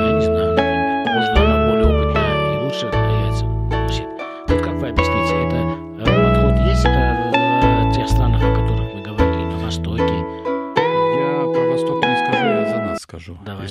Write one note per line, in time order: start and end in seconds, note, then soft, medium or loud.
0.00 0.80 E2 medium
0.00 0.53 A3 medium
0.00 0.57 E4 medium
0.00 0.57 A4 medium
0.00 0.55 C#5 medium
0.00 0.58 E5 medium
0.00 0.60 E5 medium
0.57 1.02 C#4 medium
0.57 1.36 E4 medium
0.57 1.35 A4 medium
0.57 1.35 C#5 medium
0.57 1.35 E5 medium
0.57 1.07 G#5 loud
1.05 1.33 A3 medium
1.05 1.37 F#5 medium
1.35 1.67 D2 loud
1.35 1.90 A3 medium
1.35 2.14 E4 medium
1.35 2.15 F#4 medium
1.35 2.13 A4 medium
1.35 2.15 D5 medium
1.35 1.95 E5 medium
1.83 2.54 D2 medium
1.90 2.10 G3 medium
1.95 2.16 D5 medium
2.14 3.37 F#3 medium
2.14 2.92 E4 medium
2.14 2.92 F#4 medium
2.14 2.91 A4 medium
2.14 2.93 D5 medium
2.14 3.38 D5 medium
2.92 3.94 A1 loud
2.92 3.71 E4 medium
2.92 3.71 F#4 medium
2.92 3.70 A4 medium
2.92 3.73 D5 medium
3.71 4.20 E4 medium
3.71 4.19 F#4 medium
3.71 4.19 A4 medium
3.71 4.18 D5 medium
4.19 4.49 E4 soft
4.19 4.49 F#4 soft
4.19 4.49 D5 medium
4.48 4.80 E2 loud
4.48 4.97 D4 medium
4.48 4.97 E4 medium
4.48 4.97 G#4 medium
4.48 4.96 B4 medium
4.96 5.67 E2 loud
4.96 5.72 E3 medium
4.96 5.27 D4 soft
4.96 5.27 E4 soft
4.96 5.27 B4 medium
4.96 5.72 C#5 loud
5.27 6.04 D4 medium
5.27 6.06 E4 medium
5.27 6.04 G#4 medium
5.27 6.06 B4 medium
6.05 7.07 B1 loud
6.05 6.81 G#3 medium
6.05 6.84 D4 medium
6.05 6.84 E4 medium
6.05 6.84 G#4 medium
6.05 6.85 B4 medium
6.05 6.87 E5 medium
6.84 7.29 B3 medium
6.84 7.62 E4 medium
6.84 7.61 B4 medium
6.84 7.34 G#5 loud
7.32 9.63 C#4 medium
7.32 9.64 A5 loud
7.62 7.93 A1 loud
7.62 8.40 C#4 medium
7.62 8.42 E4 medium
7.62 8.39 A4 medium
7.62 8.42 B4 medium
8.10 8.81 A1 loud
8.40 9.17 C#4 medium
8.40 9.19 E4 medium
8.40 9.17 A4 medium
8.40 9.19 B4 medium
9.18 10.21 E2 loud
9.18 9.97 C#4 medium
9.18 9.98 E4 medium
9.18 9.97 A4 medium
9.18 9.99 B4 medium
9.98 10.46 C#4 medium
9.98 10.45 E4 medium
9.98 10.46 A4 medium
9.98 10.44 B4 medium
10.45 10.76 C#4 soft
10.45 10.75 E4 soft
10.45 10.75 B4 medium
10.76 11.99 E3 medium
10.76 11.54 E4 medium
10.76 11.54 F#4 medium
10.76 11.53 G#4 medium
10.76 11.55 B4 medium
10.76 12.07 B4 medium
11.54 12.02 E4 medium
11.54 12.03 F#4 medium
11.54 12.02 G#4 medium
11.54 12.02 B4 medium
12.02 12.30 B3 medium
12.02 12.32 E4 soft
12.02 12.32 F#4 medium
12.02 12.32 B4 medium
12.02 12.34 G#5 medium
12.32 12.98 G#3 medium
12.32 12.98 E4 medium
12.32 12.98 F#4 medium
12.32 12.98 G#4 medium
12.32 12.98 B4 medium
12.32 12.98 E5 loud